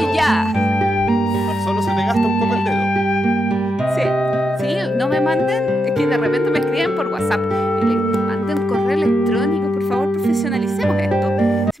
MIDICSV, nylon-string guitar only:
0, 0, Header, 1, 2, 480
1, 0, Start_track
1, 0, Key_signature, -2, "minor"
1, 0, Tempo, 1067616
1, 243, Time_signature, 3, 2, 24, 8
1, 1204, Tempo, 1092896
1, 2644, Tempo, 1221996
1, 4084, Tempo, 1200000
1, 4564, Tempo, 1123596
1, 4941, End_track
2, 0, Start_track
2, 0, Title_t, "Nylon-string guitar"
2, 0, Program_c, 0, 24
2, 0, Note_on_c, 0, 42, 58
2, 0, Note_on_c, 0, 69, 42
2, 3, Note_on_c, 0, 60, 46
2, 75, Note_off_c, 0, 69, 0
2, 120, Note_on_c, 0, 57, 45
2, 194, Note_off_c, 0, 60, 0
2, 223, Note_off_c, 0, 42, 0
2, 241, Note_off_c, 0, 57, 0
2, 244, Note_on_c, 0, 43, 54
2, 364, Note_on_c, 0, 67, 49
2, 482, Note_on_c, 0, 58, 48
2, 557, Note_off_c, 0, 67, 0
2, 604, Note_on_c, 0, 55, 45
2, 676, Note_off_c, 0, 58, 0
2, 842, Note_on_c, 0, 67, 51
2, 963, Note_on_c, 0, 58, 45
2, 986, Note_off_c, 0, 55, 0
2, 1034, Note_off_c, 0, 67, 0
2, 1084, Note_on_c, 0, 55, 45
2, 1155, Note_off_c, 0, 58, 0
2, 1326, Note_on_c, 0, 67, 42
2, 1448, Note_on_c, 0, 58, 50
2, 1472, Note_off_c, 0, 55, 0
2, 1521, Note_off_c, 0, 67, 0
2, 1568, Note_on_c, 0, 55, 47
2, 1643, Note_off_c, 0, 58, 0
2, 1673, Note_off_c, 0, 43, 0
2, 1689, Note_off_c, 0, 55, 0
2, 1690, Note_on_c, 0, 48, 57
2, 1806, Note_on_c, 0, 67, 43
2, 1929, Note_on_c, 0, 60, 46
2, 1995, Note_off_c, 0, 67, 0
2, 2045, Note_on_c, 0, 55, 43
2, 2115, Note_off_c, 0, 60, 0
2, 2277, Note_on_c, 0, 67, 45
2, 2397, Note_on_c, 0, 60, 42
2, 2423, Note_off_c, 0, 55, 0
2, 2470, Note_off_c, 0, 67, 0
2, 2522, Note_on_c, 0, 55, 42
2, 2594, Note_off_c, 0, 60, 0
2, 2628, Note_off_c, 0, 48, 0
2, 2646, Note_off_c, 0, 55, 0
2, 2647, Note_on_c, 0, 50, 60
2, 2760, Note_on_c, 0, 66, 44
2, 2878, Note_on_c, 0, 60, 43
2, 2950, Note_off_c, 0, 66, 0
2, 2999, Note_off_c, 0, 50, 0
2, 3001, Note_on_c, 0, 54, 42
2, 3072, Note_off_c, 0, 60, 0
2, 3123, Note_off_c, 0, 54, 0
2, 3126, Note_on_c, 0, 43, 50
2, 3252, Note_on_c, 0, 67, 42
2, 3374, Note_on_c, 0, 58, 46
2, 3445, Note_off_c, 0, 67, 0
2, 3498, Note_on_c, 0, 55, 37
2, 3566, Note_off_c, 0, 58, 0
2, 3737, Note_on_c, 0, 67, 41
2, 3858, Note_on_c, 0, 58, 40
2, 3878, Note_off_c, 0, 55, 0
2, 3924, Note_off_c, 0, 67, 0
2, 3975, Note_on_c, 0, 55, 40
2, 4042, Note_off_c, 0, 58, 0
2, 4206, Note_on_c, 0, 67, 40
2, 4330, Note_on_c, 0, 58, 43
2, 4354, Note_off_c, 0, 55, 0
2, 4401, Note_off_c, 0, 67, 0
2, 4449, Note_on_c, 0, 55, 42
2, 4520, Note_off_c, 0, 58, 0
2, 4551, Note_off_c, 0, 43, 0
2, 4565, Note_off_c, 0, 55, 0
2, 4566, Note_on_c, 0, 43, 63
2, 4688, Note_on_c, 0, 67, 51
2, 4806, Note_on_c, 0, 58, 58
2, 4878, Note_off_c, 0, 67, 0
2, 4926, Note_on_c, 0, 55, 52
2, 4941, Note_off_c, 0, 43, 0
2, 4941, Note_off_c, 0, 55, 0
2, 4941, Note_off_c, 0, 58, 0
2, 4941, End_track
0, 0, End_of_file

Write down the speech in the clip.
envío. ya. Solo se te gasta un poco el dedo. Sí, sí, no me manden, es que de repente me escriben por WhatsApp y le manden correo electrónico, por favor, profesionalicemos esto. Si